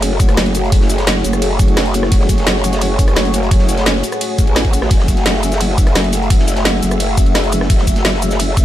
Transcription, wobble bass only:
Already playing: F#1
0.37 F#1
1.25 F#1
2.12 F#1
2.29 F#1
3.16 F#1
4.39 A1
4.91 F#1
5.08 F#1
5.95 F#1
6.83 F#1
7.70 F#1
7.87 F#1

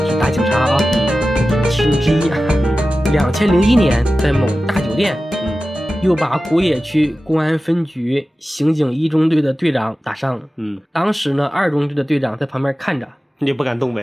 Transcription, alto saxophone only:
Already playing: A#4
0.38 C5
0.67 D5
1.10 C5
1.52 A4
1.65 A#4
1.79 G#4
2.21 A#4
4.21 G4
4.48 A#4
4.77 D5
5.06 D#5
5.33 D#5
5.63 D5
6.18 C5
6.33 F5
6.63 D5
7.05 C5
7.19 A4

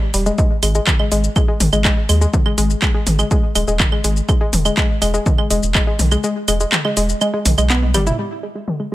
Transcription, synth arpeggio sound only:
0.14 G3
0.26 G#3
0.38 G#3
0.63 G#3
0.75 G#3
0.99 G#3
1.12 G#3
1.36 G#3
1.48 G#3
1.73 G#3
1.85 G#3
2.09 G#3
2.21 G#3
2.46 G#3
2.58 G#3
2.82 G#3
2.94 G#3
3.19 G#3
3.31 G#3
3.55 G#3
3.68 G#3
3.92 G#3
4.04 G#3
4.29 G#3
4.41 G#3
4.65 G#3
4.77 G#3
5.02 G#3
5.14 G#3
5.38 G#3
5.51 G#3
5.75 G#3
5.87 G#3
6.12 G#3
6.24 G#3
6.48 G#3
6.60 G#3
6.85 G#3
6.97 G#3
7.21 G#3
7.34 G#3
7.58 G#3
7.70 B3
7.95 G3
8.07 E4
8.19 G#3
8.43 G#3
8.55 G#3
8.80 G#3

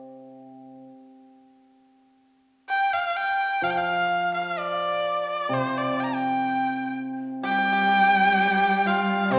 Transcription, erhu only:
2.69 G5
2.93 F5
3.16 G5
3.63 F5
3.70 G5
3.77 F5
4.34 F5
4.58 D5
5.30 D5
5.53 C5
5.77 D5
6.00 G5 A#5
6.15 G5
7.45 G5
8.87 F5
9.32 C5

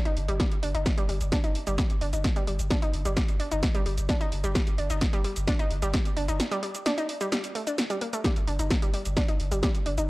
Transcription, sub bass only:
0.05 G1
0.17 G1
0.28 G1
0.63 G1
0.75 G1
0.98 G1
1.09 G1
1.21 G1
1.44 G1
1.67 G1
1.90 G1
2.01 G1
2.13 G1
2.47 G1
2.59 G1
2.82 G1
2.94 G1
3.05 G1
3.28 G1
3.51 G1
3.75 G1
3.86 G1
3.98 G1
4.32 G1
4.44 G1
4.67 G1
4.78 G1
4.90 G1
5.13 G1
5.36 G1
5.59 G1
5.71 G1
5.82 G1
6.17 G1
6.28 G1
8.36 G1
8.47 G1
8.59 G1
8.82 G1
9.05 G1
9.28 G1
9.40 G1
9.52 G1
9.86 G1
9.98 G1

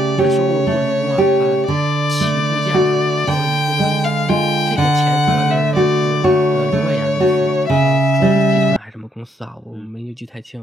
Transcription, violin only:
Already playing: D5
0.19 C#5
1.68 D5
3.28 G5
4.04 F5
4.29 G5
4.78 F#5
5.51 E5
5.75 D5
6.24 C#5
7.69 E5

